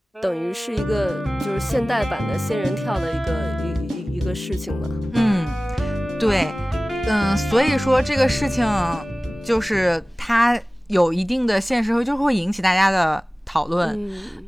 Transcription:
0.15 A#3
0.77 C2 D3 G3 C4 D4 F4 A#4, kick, closed hi-hat
0.95 closed hi-hat
1.08 D3 G3 C4 F4 A#4, muted fretless electric bass stroke, closed hi-hat
1.25 C2 C4, closed hi-hat
1.40 snare, closed hi-hat
1.56 C2, closed hi-hat
1.70 D3 G3 A#3 C4 F4 C5, kick, closed hi-hat
1.89 closed hi-hat
2.00 C4, muted fretless electric bass stroke, kick, closed hi-hat
2.19 A2 D3 G3 C4 F4 A#4, closed hi-hat
2.32 G2, closed hi-hat
2.49 D4, muted fretless electric bass stroke, closed hi-hat
2.64 C3 D3 G3 C4 F4 A#4, snare, closed hi-hat
2.82 closed hi-hat
2.95 E4, kick, open hi-hat
3.12 C2, closed hi-hat
3.26 D2 E3 A3 D4 G4 B4, kick, closed hi-hat
3.44 closed hi-hat
3.58 E3 A3 D4 G4 B4, closed hi-hat
3.75 C2, kick, closed hi-hat
3.89 snare, closed hi-hat
4.07 C2
4.20 E3 A3 D4 G4 B4, kick, closed hi-hat
4.39 closed hi-hat
4.52 kick, closed hi-hat
4.68 D2 E3 A3 D4 G4 C5
4.84 closed hi-hat
5.01 closed hi-hat
5.14 C3 E3 A3 B3 D4 G4 B4, snare, closed hi-hat
5.33 closed hi-hat
5.46 A1, open hi-hat
5.64 closed hi-hat
5.77 G1 D3 G3 C4 D4 F4 A4, kick, closed hi-hat
5.95 closed hi-hat
6.09 D3 G3 C4 F4 C5, closed hi-hat
6.27 G1 C4, closed hi-hat
6.40 snare, closed hi-hat
6.58 G1, closed hi-hat
6.72 D3 G3 C4 E4 F4 A4, kick, closed hi-hat
6.89 F4, snare, closed hi-hat
7.03 muted fretless electric bass stroke, kick, closed hi-hat
7.21 E2 D3 G3 C4 F4 C5, closed hi-hat
7.35 D2, closed hi-hat
7.52 C4, snare, closed hi-hat
7.67 G2 D3 G3 C4 F4 C5, snare, closed hi-hat
7.84 closed hi-hat
7.97 D4 F4 G4, kick, open hi-hat
8.15 G2, snare, closed hi-hat
8.29 C2 D3 G3 C4 F4 A4, kick, closed hi-hat
8.47 closed hi-hat
8.60 D3 G3 C4 F4 A4, closed hi-hat
8.78 A#1, kick, closed hi-hat
8.92 snare, closed hi-hat
9.09 A#1
9.23 D3 G3 C4 F4 A4 C5, kick, closed hi-hat
9.41 closed hi-hat
9.55 D5, kick, closed hi-hat
9.73 C2 D3 G3 C4 F4 A4
9.87 F5, closed hi-hat
10.05 closed hi-hat
10.18 A2 D3 G3 C4 F4 A4 G5, snare, closed hi-hat
10.37 closed hi-hat
10.50 A#1 F4 C5 A5, open hi-hat
10.69 closed hi-hat

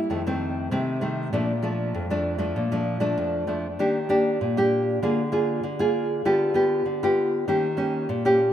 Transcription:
0.10 F2 D#3 A3 C4
0.27 D#3 A3 C4
0.71 C3 D#3 A3 C4
1.01 D#3 A3 C4
1.33 A#2 F3 A3 D4
1.62 F3 A3 D4
1.94 F2
2.10 F3 A3 D4
2.38 F3 A3 D4
2.56 A#2
2.72 F3 A3 D4
3.00 F3 A3 D4
3.17 F2
3.47 F3 A3 D4
3.79 D#3 A#3 D4 G4
4.09 A#3 D4 G4
4.41 A#2
4.57 A#3 D4 G4
5.02 D3 A#3 F4 G#4
5.32 A#3 F4 G#4
5.63 D3
5.79 A#3 F4 G#4
6.25 D3 B3 F4 G4
6.54 B3 F4 G4
6.86 D3
7.03 B3 F4 G4
7.48 D#3 A#3 C#4 G4
7.77 A#3 C#4 G4
8.09 A#2
8.25 A#3 C#4 G4

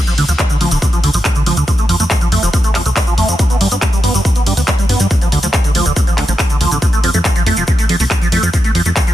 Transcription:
0.07 F3, closed hi-hat, shaker
0.18 D2 D3, open hi-hat
0.28 D2 F3, closed hi-hat, shaker
0.39 D3, kick, clap, closed hi-hat, shaker
0.50 D3, closed hi-hat, shaker
0.61 D2 F3, open hi-hat
0.71 D1 D3, closed hi-hat, shaker
0.82 D3, kick, closed hi-hat, shaker
0.93 F3, closed hi-hat, shaker
1.04 D2 D3, open hi-hat
1.14 A1 F3, open hi-hat, shaker
1.25 D3, kick, clap, closed hi-hat, shaker
1.35 D3, closed hi-hat, shaker
1.46 D2 F3, open hi-hat
1.57 D2 D3, closed hi-hat, shaker
1.68 F3, kick, closed hi-hat, shaker
1.78 A3, closed hi-hat, shaker
1.89 F2 F3, open hi-hat
2.00 F2 A3, closed hi-hat, shaker
2.10 F3, kick, clap, closed hi-hat, shaker
2.21 F3, closed hi-hat, shaker
2.32 F2 A3, open hi-hat
2.43 F1 F3, closed hi-hat, shaker
2.53 F3, kick, closed hi-hat, shaker
2.64 A3, closed hi-hat, shaker
2.75 F2 F3, clap, open hi-hat
2.86 C2 A3, closed hi-hat, shaker
2.96 F3, kick, clap, open hi-hat, shaker
3.07 F3, closed hi-hat, shaker
3.18 F2 A3, open hi-hat
3.28 F2 F3, closed hi-hat, shaker
3.39 G3, kick, closed hi-hat, shaker
3.50 B3, closed hi-hat, shaker
3.61 G2 G3, open hi-hat
3.71 G2 B3, closed hi-hat, shaker
3.82 G3, kick, clap, closed hi-hat, shaker
3.93 G3, closed hi-hat, shaker
4.04 G2 B3, open hi-hat
4.14 G1 G3, closed hi-hat, shaker
4.25 G3, kick, closed hi-hat, shaker
4.35 B3, closed hi-hat, shaker
4.46 G2 G3, open hi-hat
4.57 D2 B3, open hi-hat, shaker
4.67 G3, kick, clap, closed hi-hat, shaker
4.79 G3, closed hi-hat, shaker
4.89 G2 B3, open hi-hat
5.00 G2 G3, closed hi-hat, shaker
5.10 D3, kick, closed hi-hat, shaker
5.21 F3, closed hi-hat, shaker
5.32 D2 D3, open hi-hat
5.43 D2 F3, closed hi-hat, shaker
5.53 D3, kick, clap, closed hi-hat, shaker
5.64 D3, closed hi-hat, shaker
5.75 D2 F3, open hi-hat
5.86 D1 D3, closed hi-hat, shaker
5.96 D3, kick, closed hi-hat, shaker
6.07 F3, closed hi-hat, shaker
6.18 D2 D3, clap, open hi-hat
6.28 A1 F3, closed hi-hat, shaker
6.39 D3, kick, clap, open hi-hat, shaker
6.50 D3, closed hi-hat, shaker
6.61 D2 F3, open hi-hat
6.71 A1 D3, closed hi-hat, shaker
6.82 F3, kick, closed hi-hat, shaker
6.93 A3, closed hi-hat, shaker
7.04 F2 F3, open hi-hat
7.14 F2 A3, closed hi-hat, shaker
7.25 F3, kick, clap, closed hi-hat, shaker
7.36 F3, closed hi-hat, shaker
7.46 F2 A3, open hi-hat
7.57 F1 F3, closed hi-hat, shaker
7.67 F3, kick, closed hi-hat, shaker
7.79 A3, closed hi-hat, shaker
7.89 F2 F3, open hi-hat
8.00 C2 A3, open hi-hat, shaker
8.11 F3, kick, clap, closed hi-hat, shaker
8.21 F3, closed hi-hat, shaker
8.32 F2 A3, open hi-hat
8.43 F2 F3, closed hi-hat, shaker
8.53 F3, kick, closed hi-hat, shaker
8.64 A3, closed hi-hat, shaker
8.75 F2 F3, open hi-hat
8.85 F2 A3, closed hi-hat, shaker
8.96 F3, kick, clap, closed hi-hat, shaker
9.07 F3, closed hi-hat, shaker

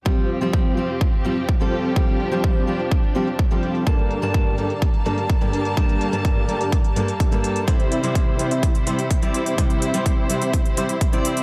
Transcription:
0.05 F2 F3 G3 C4 F4 G4 C5 F5, kick
0.18 closed hi-hat
0.30 closed hi-hat
0.41 F3 G3 C4 F4 G4 C5 F5, closed hi-hat
0.53 kick
0.77 F3 G3 C4 G4, closed hi-hat
0.89 C4 F4 G4 C5 F5, closed hi-hat
1.01 kick, closed hi-hat
1.13 closed hi-hat
1.24 F3 G3 C4 F4 G4 C5 F5, closed hi-hat
1.37 closed hi-hat
1.49 kick, closed hi-hat
1.60 F3 G3 C4 F4 G4 A4 C5 F5, closed hi-hat
1.72 closed hi-hat
1.84 closed hi-hat
1.96 F3 G3 C4 D4 G4, kick
2.08 closed hi-hat
2.20 closed hi-hat
2.32 F3 G3 C4 F4 G4 C5 F5, closed hi-hat
2.44 kick
2.67 F3 G3 C4 G4, closed hi-hat
2.80 C4 F4 G4 C5 F5, closed hi-hat
2.91 kick, closed hi-hat
3.03 closed hi-hat
3.15 F3 G3 C4 F4 G4 C5 F5, closed hi-hat
3.27 closed hi-hat
3.39 kick, closed hi-hat
3.51 F3 G3 C4 F4 G4 A4 C5 F5, closed hi-hat
3.63 closed hi-hat
3.75 closed hi-hat
3.86 G2 G3 A#3 D4 G4 A4 A#4 D5 A5, kick, closed hi-hat
3.99 closed hi-hat
4.11 closed hi-hat
4.22 G2 G3 A#3 D4 G4 A4 A#4 D5 A5, closed hi-hat
4.34 kick, closed hi-hat
4.58 G2 G3 A#3 D4 A4, closed hi-hat
4.70 D4 G4 A4 A#4 D5, closed hi-hat
4.82 kick, closed hi-hat
4.94 closed hi-hat
5.05 G2 G3 A#3 D4 G4 A4 A#4 D5, closed hi-hat
5.18 closed hi-hat
5.30 kick, closed hi-hat
5.41 G2 G3 A#3 D4 G4 A4 A#4 D5, closed hi-hat
5.53 closed hi-hat
5.65 closed hi-hat
5.76 G2 G3 A#3 D4 G4 A4 A#4 A5, kick, closed hi-hat
5.89 closed hi-hat
6.01 closed hi-hat
6.12 G2 G3 A#3 D4 G4 A4 A#4 D5 A5, closed hi-hat
6.25 kick, closed hi-hat
6.48 G2 G3 A#3 D4 A4, closed hi-hat
6.60 D4 G4 A4 A#4 D5, closed hi-hat
6.72 kick, closed hi-hat
6.84 closed hi-hat
6.96 G2 G3 A#3 D4 A4, closed hi-hat
7.08 closed hi-hat
7.20 D4 G4 A4 A#4 E5, kick, closed hi-hat
7.31 G2 G3 A#3 D4 A4, closed hi-hat
7.44 closed hi-hat
7.56 closed hi-hat
7.67 C3 G3 C4 E4 G4 C5 E5, kick, closed hi-hat
7.80 closed hi-hat
7.92 closed hi-hat
8.03 C3 G3 C4 E4 G4 C5 E5, closed hi-hat
8.15 kick, closed hi-hat
8.39 C3 G3 C4 E4 C5, closed hi-hat
8.51 C4 E4 G4 C5 E5, closed hi-hat
8.63 kick, closed hi-hat
8.75 closed hi-hat
8.86 C3 G3 C4 E4 G4 C5 E5, closed hi-hat
8.99 closed hi-hat
9.11 kick, closed hi-hat
9.22 C3 G3 C4 E4 G4 C5 D5 E5, closed hi-hat
9.34 closed hi-hat
9.46 closed hi-hat
9.58 C3 G3 C4 E4 G4 C5 E5, kick, closed hi-hat
9.70 closed hi-hat
9.82 closed hi-hat
9.93 C3 G3 C4 E4 G4 C5 E5, closed hi-hat
10.06 kick, closed hi-hat
10.29 C3 G3 C4 E4 C5, closed hi-hat
10.42 C4 E4 G4 C5 E5, closed hi-hat
10.53 kick, closed hi-hat
10.66 closed hi-hat
10.77 C3 G3 C4 E4 G4 C5 E5, closed hi-hat
10.89 closed hi-hat
11.01 kick, closed hi-hat
11.12 C3 G3 C4 E4 G4 C5 D5 E5, closed hi-hat
11.25 closed hi-hat
11.37 closed hi-hat

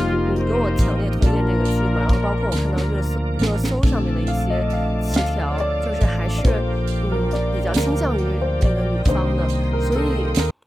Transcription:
Already playing: F1 F3 A#3 C4 D#4 F4 G4
0.36 C5, closed hi-hat
0.79 A1, kick, closed hi-hat, tambourine
1.20 A#1 A#2 F3 A#3 C#4 D4 A#4, kick, closed hi-hat, tambourine
1.24 D4 F4 A#4 A5
1.29 D4
1.65 closed hi-hat, tambourine
2.09 kick, snare, closed hi-hat
2.52 D2, snare, tambourine
2.77 snare
3.39 A1, snare, tambourine
3.64 snare
3.83 A#1 D3 F3 A3 C4 D4 A4 F5 A5 D6, kick, crash, tambourine
4.27 F5, closed hi-hat, tambourine
4.50 D#5
4.70 F5, closed hi-hat
5.14 D2 F5, snare, closed hi-hat, tambourine
5.51 C#5
5.58 D5, closed hi-hat
6.01 A1, kick, closed hi-hat, tambourine
6.38 D5
6.44 A#1 F3 A#3 D4 G4 A4 C5 G5, kick, closed hi-hat, tambourine
6.88 closed hi-hat, tambourine
7.12 A#4
7.31 D5, snare, closed hi-hat
7.74 D2 A#4, snare, closed hi-hat, tambourine
8.18 closed hi-hat
8.42 C5
8.61 A#1, kick, closed hi-hat, tambourine
8.65 D5
9.05 C2 D#3 A#3 C4 D4 G4 C5 C6 D#6, kick, closed hi-hat, tambourine
9.49 closed hi-hat, tambourine
9.73 A#4
9.92 A4, closed hi-hat
10.35 D#2, snare, closed hi-hat, tambourine
10.39 A#4

